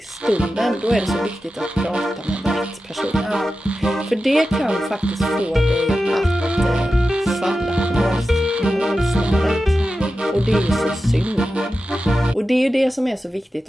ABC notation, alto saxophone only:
X:1
M:4/4
L:1/8
Q:1/4=175
K:Bb
V:1 name="Alto saxophone"
z8 | z8 | z8 | z8 |
B2 G2 F F3 | F G F F4 z | B2 G2 F F G A | G3 z4 z |
z8 |]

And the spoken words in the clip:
stunden, då är det så viktigt att prata med rätt person. ja, För det kan faktiskt få dig att eh, falla på Mm. måls, målsnöret. Och det är ju så synd. Och det är ju det som är så viktigt.